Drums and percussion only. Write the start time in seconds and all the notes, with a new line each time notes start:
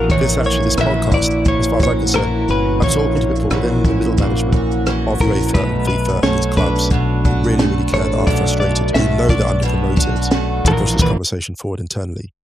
0.10 kick, shaker
0.44 shaker
0.62 shaker
0.77 cross-stick, shaker
1.12 kick, shaker
1.30 shaker
1.45 kick, shaker
1.80 kick, shaker
2.14 cross-stick, shaker
2.48 shaker
2.82 kick, shaker
3.17 shaker
3.36 shaker
3.51 cross-stick, shaker
3.85 kick, shaker
4.18 kick, shaker
4.53 kick, cross-stick, shaker
4.71 shaker
4.86 cross-stick, shaker
5.20 kick, shaker
5.40 shaker
5.55 kick, shaker
5.89 shaker
6.09 shaker
6.23 snare, shaker
6.57 kick, shaker
6.76 shaker
6.90 kick, shaker
7.25 kick, shaker
7.44 shaker
7.59 snare, shaker
7.94 shaker
8.27 kick, shaker
8.62 shaker
8.95 snare, shaker
9.29 kick, shaker
9.48 shaker
9.62 shaker
9.97 kick, shaker
10.16 shaker
10.31 snare, shaker
10.65 kick, shaker
10.99 kick, shaker